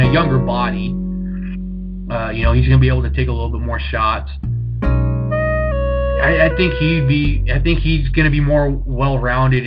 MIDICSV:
0, 0, Header, 1, 4, 480
1, 0, Start_track
1, 0, Tempo, 1197605
1, 15, Time_signature, 4, 2, 24, 8
1, 3835, End_track
2, 0, Start_track
2, 0, Title_t, "Clarinet"
2, 0, Program_c, 0, 71
2, 2131, Note_on_c, 0, 75, 87
2, 2292, Note_on_c, 0, 73, 75
2, 2298, Note_off_c, 0, 75, 0
2, 2606, Note_on_c, 0, 71, 70
2, 2612, Note_off_c, 0, 73, 0
2, 2857, Note_off_c, 0, 71, 0
2, 3835, End_track
3, 0, Start_track
3, 0, Title_t, "Hollow-body jazz guitar"
3, 0, Program_c, 1, 26
3, 12, Note_on_c, 1, 54, 37
3, 16, Note_on_c, 1, 61, 40
3, 17, Note_on_c, 1, 64, 42
3, 20, Note_on_c, 1, 70, 44
3, 1932, Note_off_c, 1, 54, 0
3, 1932, Note_off_c, 1, 61, 0
3, 1933, Note_on_c, 1, 56, 38
3, 1937, Note_off_c, 1, 64, 0
3, 1937, Note_on_c, 1, 61, 38
3, 1939, Note_on_c, 1, 63, 41
3, 1942, Note_off_c, 1, 70, 0
3, 3835, Note_off_c, 1, 56, 0
3, 3835, Note_off_c, 1, 61, 0
3, 3835, Note_off_c, 1, 63, 0
3, 3835, End_track
4, 0, Start_track
4, 0, Title_t, "Upright bass"
4, 0, Program_c, 2, 32
4, 12, Note_on_c, 2, 30, 64
4, 957, Note_off_c, 2, 30, 0
4, 974, Note_on_c, 2, 37, 72
4, 1760, Note_off_c, 2, 37, 0
4, 1777, Note_on_c, 2, 34, 63
4, 1928, Note_off_c, 2, 34, 0
4, 1943, Note_on_c, 2, 35, 71
4, 2884, Note_off_c, 2, 35, 0
4, 2903, Note_on_c, 2, 30, 73
4, 3835, Note_off_c, 2, 30, 0
4, 3835, End_track
0, 0, End_of_file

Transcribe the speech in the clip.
a younger body, uh, you know, he's going to be able to take a little bit more shots. I, I think he'd be. I think he's going to be more well-rounded